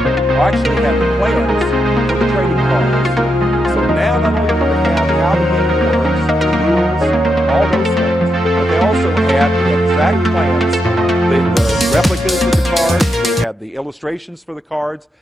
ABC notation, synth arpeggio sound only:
X:1
M:4/4
L:1/16
Q:1/4=125
K:Bbm
V:1 name="Synth arpeggio sound"
B, F C z B, B B, z F, z2 B, B, F C z | B, B B, z F, z2 B, B, F B, z F, A, F z | F, z2 B, B, B, D z B, B B, z F, z2 B, | B, B, D z B, B B, z F, z2 B, B, B, D z |
=A, =A A, z F, z2 A, A, A, C z A, A A, z | F, z2 =A, A, A, C z A, =A =A,, A, A, z2 A,, | B, B B, z F, z2 B, B, B, D z B, B B, z |]